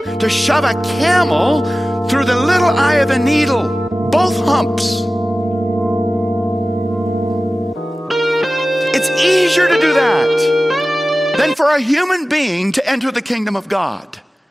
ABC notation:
X:1
M:12/8
L:1/8
Q:3/8=62
K:Gm
V:1 name="Lead electric guitar"
z12 | z12 | z B c4 B3 d2 c |]
V:2 name="Tonewheel organ"
[G,,B,FA]12 | [G,,A,B,F]12 | [=E,_E^F_A] [_E,D=FG]8- [E,DFG]3 |]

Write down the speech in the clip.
to shove a camel through the little eye of a needle, both humps. It's easier to do that than for a human being to enter the kingdom of God.